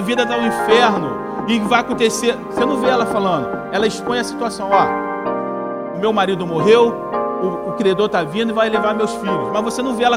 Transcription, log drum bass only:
0.97 G#1
1.39 G1
1.66 G#1
1.92 G#1
2.57 G#1
2.84 G1
3.00 F1
3.11 G1
3.53 G1
3.80 A#1
4.07 G1

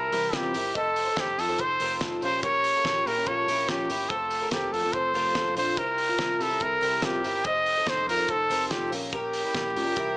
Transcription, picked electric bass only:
0.12 C2
0.34 C2
0.54 G1
0.76 F1
1.17 F1
1.38 F2
1.59 F1
1.80 F1
2.01 F1
2.22 A#1
2.85 A#1
3.06 A#2
3.27 A#1
3.47 A#1
3.69 A#1
3.89 G1
4.10 F1
4.51 F1
4.73 F2
4.94 F1
5.13 F1
5.35 F1
5.55 A#1
5.77 C2
6.19 C2
6.40 C3
6.61 C2
6.81 C2
7.03 C2
7.24 G1
7.45 F1
7.87 F1
8.07 F2
8.29 F1
8.50 F1
8.71 F1
8.91 A#1
9.55 A#1
9.76 A#2
9.97 C2

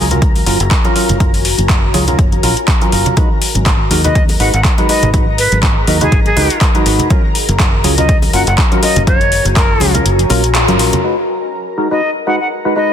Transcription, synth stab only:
0.11 F#3 C#4 F4 A#4
0.47 F#3 C#4 F4 A#4
0.85 F#3 C#4 F4 A#4
0.96 F#3 C#4 F4 A#4
1.20 F#3 C#4 F4 A#4
1.94 F#3 C#4 F4 G#4
2.08 F#3 C#4 F4 A#4
2.43 F#3 C#4 F4 A#4
2.82 F#3 C#4 F4 A#4
2.92 F#3 C#4 F4 A#4
3.17 G#3 D#4 F#4 B4
3.91 G#3 D#4 F#4 A#4
4.04 G#3 D#4 F#4 B4
4.40 G#3 D#4 F#4 B4
4.78 G#3 D#4 F#4 B4
4.89 G#3 D#4 F#4 B4
5.14 G#3 D#4 F#4 B4
5.88 G#3 D#4 F#4 A#4
6.01 G#3 D#4 F#4 B4
6.37 G#3 D#4 F#4 B4
6.75 G#3 D#4 F#4 B4
6.86 G#3 D#4 F#4 B4
7.10 F#3 C#4 F4 A#4
7.84 F#3 C#4 F4 G#4
7.98 F#3 C#4 F4 A#4
8.34 F#3 C#4 F4 A#4
8.72 F#3 C#4 F4 A#4
8.83 F#3 C#4 F4 A#4
9.07 F#3 C#4 F4 A#4
9.81 F#3 C#4 F4 G#4
9.95 F#3 C#4 F4 A#4
10.30 F#3 C#4 F4 A#4
10.68 F#3 C#4 F4 A#4
10.79 F#3 C#4 F4 A#4
11.04 G#3 D#4 F#4 B4
11.78 G#3 D#4 F#4 A#4
11.91 G#3 D#4 F#4 B4
12.27 G#3 D#4 F#4 B4
12.65 G#3 D#4 F#4 B4
12.76 G#3 D#4 F#4 B4

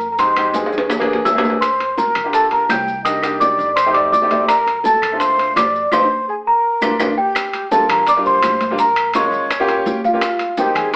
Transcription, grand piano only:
0.19 G#3 C4 D#4 G4
0.36 G#3 C4 D#4 G4
0.99 A#3 B3 D4 G#4
1.35 A#3 B3 D4 G#4
1.45 A#3 B3 D4 G#4
2.24 A#3 D4 F4 G4
3.05 A#3 D4 D#4 G4
3.22 A#3 D4 D#4 G4
3.86 A3 C4 D#4 G4
4.22 A3 C4 D#4 G4
4.31 A3 C4 D#4 G4
5.12 A3 C4 D4 F4
5.93 C4 D#4 F4
6.82 A#3 D4 F4
7.00 A#3 D4 F4
7.71 G3 A#3 D4 F4
8.17 G3 A#3 D4 F4
8.71 G3 A#3 D4 F4
9.15 G#3 A#3 C#4 F4
9.60 A#3 C#4 F4 G4
10.13 A#3 C#4 F4 G4
10.59 A#3 C4 D#4 G4

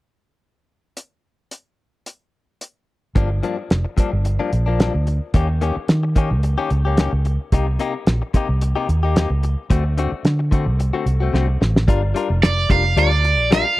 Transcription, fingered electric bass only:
3.16 G1
3.71 F1
3.98 muted fingered electric bass stroke
4.13 G1
4.53 A#1
4.95 D2
5.34 D#2
5.77 muted fingered electric bass stroke
5.89 D#3
6.31 C#2
6.71 C#2
7.13 C#2
7.53 C2
8.07 A#1
8.34 muted fingered electric bass stroke
8.49 C2
8.89 D#2
9.30 C#2
9.71 D2
10.12 muted fingered electric bass stroke
10.25 D3
10.66 C2
11.06 C2
11.34 C2
11.61 A1
11.88 G1
12.30 F1
12.70 F1
12.97 D2
13.39 A#1

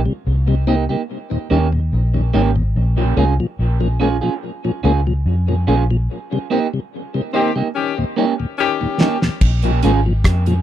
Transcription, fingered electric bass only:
0.27 C2
1.51 D#2
1.93 A#1
2.35 G#1
2.76 A#1
3.17 C2
3.59 A#1
4.84 C#2
5.26 F2
5.68 A#1
9.42 A#1
9.84 G#1
10.25 F2

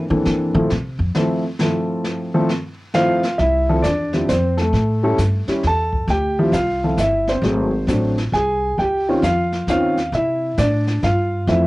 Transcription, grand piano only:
0.10 E3 A#3 C4 D4 A4
0.55 F3 A3 C4 E4 A4
1.15 F3 A3 C4 E4 A4
1.61 F3 A3 C4 E4 A4
2.34 F3 A3 C4 E4 A4
2.94 F3 A3 C4 E4 F4 C5 F5
3.38 E4 E5
3.69 F3 C4 E4 A4
3.83 D5
3.87 D4
4.14 F3 C4 E4 G4
4.29 C5
4.33 C4
4.57 A4
4.62 A3
5.03 G3 C#4 E4 A4
5.48 G3 C#4 E4 G4
5.66 A4 A5
6.10 G4 G5
6.39 F3 C4 E4 G4
6.53 F4 F5
6.84 F3 C4 E4 A4
7.00 E4 E5
7.29 C4 C5
7.44 F#3 A3 C4 G#4
7.88 F#3 A3 C4 D4
8.34 G#4 G#5
8.79 G4 G5
9.09 D#3 C4 C#4 F4
9.24 F4 F5
9.69 D#3 C4 C#4 F4 F5
10.15 E4 E5
10.58 D4 D5
11.04 F4 F5
11.48 E3 A3 C4 E4 F4 E5

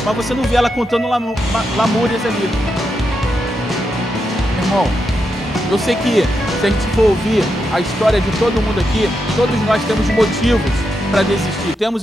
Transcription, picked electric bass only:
Already playing: A2
0.20 A1
1.37 B1
1.71 B1
2.05 B1
2.28 A2
2.64 B1
2.99 B1
3.23 B1
3.58 B1
3.91 B1
4.14 A2
4.50 B1
4.85 B1
5.08 D1
5.43 D1
5.78 D1
6.01 B1
6.36 D1
6.71 D1
6.93 D1
7.28 D1
7.62 D1
7.86 B1
8.09 D1
8.32 E1
8.57 F#1
8.80 G1
9.14 G1
9.49 G1
9.72 E2
10.07 G1
10.43 G1
10.67 G1
11.01 G1
11.36 G1
11.59 E2

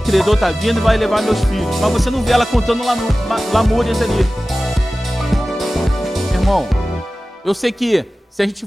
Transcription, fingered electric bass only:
0.05 D2
0.20 G2
0.48 E2
0.88 E1
1.16 muted fingered electric bass stroke
1.31 A2
1.59 E2
2.15 E1
2.27 D2
2.54 D2
2.98 muted fingered electric bass stroke
3.10 A1
3.38 muted fingered electric bass stroke
3.54 F#2
3.66 D2
4.09 A1
4.37 A1
4.49 C2
4.65 B1
4.92 B1
5.33 B2
5.60 muted fingered electric bass stroke
5.75 E2
6.16 F#2
6.72 E2

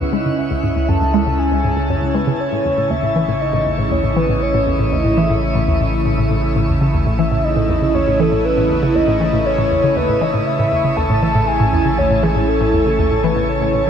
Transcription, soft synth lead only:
Already playing: B4
0.13 D#5
0.38 E5
0.89 A5
1.39 G#5
1.90 C#5
2.15 B4
2.40 C#5
2.91 E5
3.41 D#5
3.92 C#5
4.17 B4
4.42 C#5
4.92 D#5
5.18 E5
7.19 E5
7.44 D#5
7.95 C#5
8.20 A4
8.45 B4
8.96 D#5
9.46 C#5
9.96 B4
10.22 D#5
10.47 E5
10.97 A5
11.47 G#5
11.98 C#5
12.23 G#4
12.48 A4
13.24 B4
13.49 C#5

